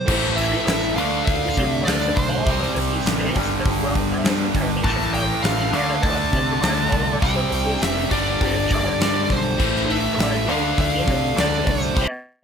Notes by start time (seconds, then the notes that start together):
Already playing: C5
0.06 A1 A2 E3 A3, kick, crash
0.24 snare
0.36 E5, open hi-hat
0.67 A1, snare, open hi-hat
0.95 D2 D3 A3 D4 F5, open hi-hat
1.26 D2 F5, kick, open hi-hat
1.57 C3, kick, open hi-hat
1.70 E5
1.85 D2 D3 A3 D5, snare, open hi-hat
1.89 D4
2.15 B1 C5, kick, open hi-hat
2.44 C2 C3 G3 C4, kick, open hi-hat
2.63 snare
2.76 C2, open hi-hat
3.06 A1, snare, open hi-hat
3.34 G1 G2 D3 G3, kick, open hi-hat
3.65 G1, kick, open hi-hat
3.95 kick, open hi-hat
4.23 G2 D3, snare, open hi-hat
4.27 G3
4.54 G1, kick, open hi-hat
4.82 A1 A2 E3 A3 A5, kick, open hi-hat
5.01 snare
5.14 G5, open hi-hat
5.43 A1 F5, snare, open hi-hat
5.71 D2 D3 A3 D4, open hi-hat
6.02 D2 A5, kick, open hi-hat
6.33 C3, kick, open hi-hat
6.61 D2 D3 A3 D4, snare, open hi-hat
6.92 C2, kick, open hi-hat
7.21 C2 C3 G3 C4 G5, kick, open hi-hat
7.52 C2, open hi-hat
7.82 F1 E5, snare, open hi-hat
8.09 G1 G2 D3 D5, kick, open hi-hat
8.13 G3
8.41 G1, kick, open hi-hat
8.71 D5, kick, open hi-hat
8.98 G2 D3 D5, snare, open hi-hat
9.03 G3
9.30 B1 C5, kick, open hi-hat
9.58 A1 A2 E3 A3, kick, crash
9.76 snare
9.90 E5, open hi-hat
10.18 A1, snare, open hi-hat
10.46 D2 D3 A3, open hi-hat
10.50 D4 F5
10.78 D2 F5, kick, open hi-hat
11.08 C3, kick, open hi-hat
11.35 D2 D3 A3, snare, open hi-hat
11.40 D4 D5
11.67 C2 C5, kick, open hi-hat
11.94 C2 C3 G3, kick, open hi-hat
11.99 C4